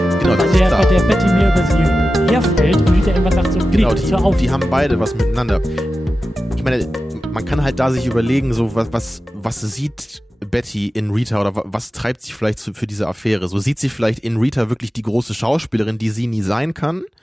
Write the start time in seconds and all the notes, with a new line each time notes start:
Already playing: F2 G3 D#4 F4 A4 D5
0.11 shaker
0.24 F2 F4 C5
0.40 G4, djembe slap, shaker
0.53 A#4 C5 D5, kick, shaker
0.69 djembe slap, djembe tone, shaker
0.82 A4, kick
0.97 A#1, djembe bass, shaker
1.12 A#4 F5, cross-stick, shaker
1.28 shaker
1.41 kick, djembe slap
1.56 F1, djembe slap, shaker
1.70 D#2 C5 F5, kick, shaker
1.85 djembe slap, djembe bass, shaker
1.99 djembe tone
2.14 D#2 G4, djembe tone, shaker
2.28 D#4, cross-stick, high tom, shaker
2.43 F4, high tom, djembe tone, shaker
2.57 C2 A#4, djembe slap, djembe bass
2.73 D#2 D#4, mid tom, shaker
2.87 D#4, kick, impact, shaker
3.02 djembe slap, shaker
3.16 G4
3.31 F2 C5, djembe bass, shaker
3.45 D#4, cross-stick, shaker
3.60 D#4, shaker
3.74 kick, djembe slap, djembe tone
3.89 D#2 G4, djembe slap, shaker
4.03 D#2, shaker
4.18 djembe slap, djembe bass, shaker
4.32 F2 C5, kick
4.48 djembe tone, shaker
4.61 A4, cross-stick, shaker
4.77 djembe tone, shaker
4.90 F2 F4
5.06 G4, djembe slap, shaker
5.19 A#4, kick, shaker
5.35 djembe slap, shaker
5.49 G4, kick, djembe tone
5.64 D#2, shaker
5.78 A#4, cross-stick, shaker
5.94 shaker
6.07 kick, djembe slap, djembe tone
6.23 A#1, djembe slap, shaker
6.36 A#1 D5, shaker
6.51 djembe slap, djembe bass, shaker
6.81 D#2, djembe tone, shaker
6.94 A#4, cross-stick, shaker
7.10 shaker
7.23 A#1 D#4, djembe slap
7.39 F2, shaker
7.52 D#4, kick, shaker
7.69 djembe slap, shaker
7.81 G4
7.97 F2 C5, djembe bass, shaker
8.11 D#4, cross-stick, shaker
8.26 D#4, shaker
8.40 kick, djembe slap, djembe tone
8.55 D#2 G4, djembe slap, shaker
8.69 D#2, shaker
8.85 djembe slap, djembe bass, shaker
8.98 F2 C5, kick
9.13 djembe tone, shaker
9.27 A4, cross-stick, shaker
9.43 djembe tone, shaker
9.56 F2 F4
9.72 G4, djembe slap, shaker
9.85 A#4, kick, shaker
10.01 djembe slap, shaker
10.15 A4, kick, djembe tone
10.30 A#1, djembe bass, shaker
10.44 A#4, cross-stick, shaker
10.59 shaker
10.73 kick, djembe slap, djembe tone
10.88 F1, djembe slap, shaker
11.02 C5, shaker
11.18 djembe slap, djembe bass, shaker
11.46 djembe tone, shaker
11.60 A#4, cross-stick, shaker
11.76 F2, shaker
11.89 A#1 F4, djembe slap
12.05 shaker